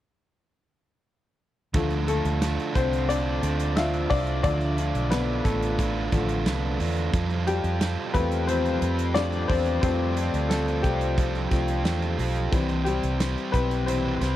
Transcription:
1.74 D2 D3 F3 A3 D4 F4 A4, kick, closed hi-hat
1.90 closed hi-hat
2.07 A3 D4 F4 A4, closed hi-hat
2.25 D2, closed hi-hat
2.41 A3 D4 F4 A4, snare, closed hi-hat
2.60 closed hi-hat
2.74 C2 C4 D4 F4 A4 C5, kick, closed hi-hat
2.93 closed hi-hat
3.08 D3 A3 D4 F4 A4 D5, closed hi-hat
3.41 D2 D4 F4 A4, closed hi-hat
3.60 closed hi-hat
3.75 A3 D4 F4 A4 E5, snare, closed hi-hat
3.94 closed hi-hat
4.09 C2 D4 F4 A4 D5, kick, open hi-hat
4.27 closed hi-hat
4.43 D2 D3 F3 A3 D4 F4 A4 D5, kick, closed hi-hat
4.61 closed hi-hat
4.77 D4 F4 A4, closed hi-hat
4.95 B1, closed hi-hat
5.10 A3 B3 D4 F4 A4 B4, snare, closed hi-hat
5.44 A1 A3 D4 F4 A4, kick, closed hi-hat
5.63 closed hi-hat
5.78 D3 A3 D4 F4 A4, kick, closed hi-hat
6.11 A1 D3 F3 A3 D4 F4 A4, kick, snare, closed hi-hat
6.29 closed hi-hat
6.45 C2 A3 D4 F4 A4, snare, closed hi-hat
6.78 E2 D4 F4 A4, open hi-hat
6.97 closed hi-hat
7.12 F2 F3 G3 C4 F4 A4, kick, closed hi-hat
7.30 closed hi-hat
7.46 G3 C4 F4 G4 A4, closed hi-hat
7.64 F2, closed hi-hat
7.80 G3 C4 F4 A4, snare, closed hi-hat
8.14 E2 G3 A3 C4 F4 A4 B4, kick, closed hi-hat
8.32 closed hi-hat
8.47 F3 G3 C4 F4 A4 C5, closed hi-hat
8.66 closed hi-hat
8.81 F2 C4 F4 A4, closed hi-hat
8.99 closed hi-hat
9.14 F3 G3 A3 C4 D4 F4 A4 D5, snare, closed hi-hat
9.33 closed hi-hat
9.48 E2 C4 F4 A4 C5, kick, open hi-hat
9.66 closed hi-hat
9.81 F2 F3 G3 A3 C4 F4 A4 C5, kick, closed hi-hat
10.16 C4 F4 A4, closed hi-hat
10.34 D2, closed hi-hat
10.49 G3 A3 C4 F4 A4, snare, closed hi-hat
10.68 closed hi-hat
10.82 C2 G3 C4 F4 G4 A4, kick, closed hi-hat
11.01 closed hi-hat
11.17 F3 G3 C4 F4 A4, kick, closed hi-hat
11.35 closed hi-hat
11.50 C2 F3 G3 A3 C4 F4 A4, kick, snare, closed hi-hat
11.68 closed hi-hat
11.84 E2 G3 C4 F4 A4, snare, closed hi-hat
12.02 closed hi-hat
12.18 B1 C4 F4 A4, open hi-hat
12.36 closed hi-hat
12.52 C2 C3 E3 G3 C4 E4 C5, kick, closed hi-hat
12.69 closed hi-hat
12.84 G3 C4 E4 G4 C5, closed hi-hat
13.03 C2, closed hi-hat
13.19 G3 C4 E4 C5, snare, closed hi-hat
13.38 closed hi-hat
13.52 B1 G3 C4 E4 B4 C5, kick, closed hi-hat
13.71 closed hi-hat
13.86 C3 E3 G3 C4 E4 C5, closed hi-hat
14.20 C2 G3 C4 E4 C5, snare, closed hi-hat

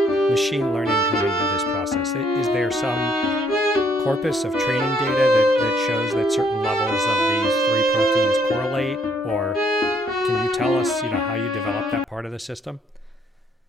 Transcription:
0.08 D4 G4
0.61 E4
0.87 D4 A4
1.13 F4 A4
1.21 G4
1.27 A4
1.40 D4
1.66 D4
1.92 C#4
2.21 F4
2.45 D#4
2.71 D#4 F#4
2.96 F#4
3.23 C#4
3.49 D#4 G#4
3.75 D4 F#4
4.29 E4
4.54 D4 B4
4.80 F#4 A4
5.07 D4 C5
5.34 D4
5.58 D4 B4
6.10 E4 G4
6.39 G4
6.64 G4 A4
6.89 D4 B4
7.18 E4
7.42 D4 C5
7.97 E4
8.24 D4
8.50 F4
8.77 D4
9.03 D4
9.29 D#4
9.56 G#4
9.82 F4
10.07 F#4
10.35 F#4
10.61 C#4 F4
10.87 D#4
11.13 C#4
11.66 D4
11.93 C#4

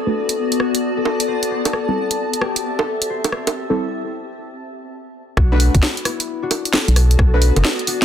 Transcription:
Already playing: B3 E4 F#4 A4 D5 A5
0.06 A3 D4 F#4 B4
0.29 closed hi-hat
0.52 closed hi-hat
0.60 F#4, cross-stick
0.75 closed hi-hat
0.97 A4
1.05 high bongo
1.20 closed hi-hat
1.28 C5
1.43 closed hi-hat
1.51 C4 C5
1.61 G4
1.65 closed hi-hat, high bongo
1.73 A4, cross-stick
1.83 E5
1.88 G3 C4 E4 A4
2.11 closed hi-hat
2.33 closed hi-hat
2.41 G4, cross-stick
2.56 closed hi-hat
2.79 A4, high bongo
3.02 closed hi-hat
3.10 C5
3.24 closed hi-hat, high bongo
3.32 C5, cross-stick
3.47 closed hi-hat, high bongo
3.70 G3 C4 E4 A4
5.37 B1 B3 D4 F#4, kick, cross-stick
5.52 A3 D4 F#4 B4
5.60 open hi-hat
5.75 F#1, kick, closed hi-hat
5.83 snare
5.97 closed hi-hat
6.05 B3 E4, cross-stick, open hi-hat
6.20 closed hi-hat
6.24 D5
6.42 D4 F#4
6.51 open hi-hat, high bongo
6.65 closed hi-hat
6.73 F#4 A4, snare
6.88 B1, closed hi-hat
6.96 F#4 A4, cross-stick, open hi-hat
7.11 closed hi-hat
7.18 B1 F#4 A4, kick, cross-stick
7.34 A3 D4 F#4 B4
7.42 open hi-hat
7.56 F#1, closed hi-hat, high bongo
7.65 snare
7.79 closed hi-hat
7.87 D4 F#4, open hi-hat

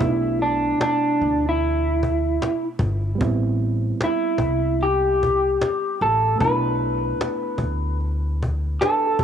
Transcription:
Already playing: B2 E4
0.00 B1 A3 B3 D4, cajon bass
0.06 D#4
0.12 E4
0.40 D4, cajon slap
0.81 D4, cajon slap
1.21 D2, cajon slap
1.49 E4
1.61 cajon slap
2.03 cajon bass
2.42 cajon slap
2.79 G1, cajon bass
3.15 G3 B3
3.21 A1 C4 E4, cajon bass
3.60 cajon slap
4.01 E4, cajon slap
4.38 C2, cajon bass
4.81 G4, cajon slap
5.23 cajon bass
5.61 cajon slap
6.01 A1 A4, cajon slap
6.36 A3 B3
6.40 B1 D4 B4, cajon bass
6.45 E4
6.79 cajon slap
7.21 cajon slap
7.58 D2, cajon bass
8.00 cajon slap
8.42 cajon bass
8.81 D4 A4 B4, cajon slap
9.07 A4
9.19 G1 G4, cajon bass

